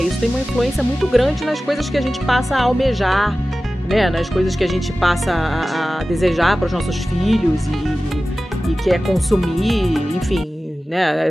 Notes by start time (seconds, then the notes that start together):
Already playing: C#3 G#3 B3 F#4, downlifter
0.10 B1 G#3 B3 C#4 F#4 D#5
0.48 B1 G#3 B3 C#4 F#4 C#5
0.75 C#2
1.01 B4
1.16 B1
1.42 A#4
1.54 B4
1.79 C#2 G#3 B3 C#4 F#4 D#5
2.07 C#5
2.20 A#1 G#3 B3 C#4 F#4 D#5
2.58 B1 G#3 B3 C#4 F#4 C#5
2.85 B1
3.12 B4
3.26 D#2
3.38 C#2
3.53 A#4
3.64 B1 G#4
3.90 F#1 F#3 A#3 C#4 F4 D#5, riser
4.17 C#5
4.31 F1 F#3 A#3 C#4 F4 D#5
4.69 F1 F#3 A#3 C#4 F4 C#5
4.96 F#1
5.22 A#4
5.36 F1
5.63 G#4
5.75 A#4
6.00 F#1 F#3 A#3 C#4 F4 F#4 D#5
6.27 C#5
6.41 F1 F#3 A#3 C#4 F4 D#5
6.79 F#1 F#3 A#3 C#4 F4 C#5
7.06 F#1
7.33 A#4
7.47 A#1
7.59 G#1
7.74 G#4
7.85 F#1 F#4
8.11 C#2 C#3 G#3 B3 C#4 F#4 G#4, kick, shaker
8.26 shaker
8.38 B4, high agogo, shaker
8.52 B1 G#3 B3 C#4 F#4, cross-stick, shaker
8.64 kick, high agogo, low woodblock, shaker
8.78 A#4, shaker
8.90 B1 G#3 B3 C#4 F#4, cross-stick, mid tom, high agogo
9.05 G#4, shaker
9.16 C#2, kick, shaker
9.31 high agogo, shaker
9.43 B4, cross-stick, shaker
9.57 B1, shaker
9.70 G#4, kick, high agogo, low woodblock, shaker
9.83 mid tom, shaker
9.95 cross-stick, high agogo, shaker
10.11 shaker
10.22 C#2 G#3 B3 C#4 F#4, kick, shaker
10.37 A#4, shaker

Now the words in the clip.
Isso tem uma influência muito grande nas coisas que a gente passa a almejar, né? Nas coisas que a gente passa a, a desejar para os nossos filhos e, e, e, quer consumir, enfim, né?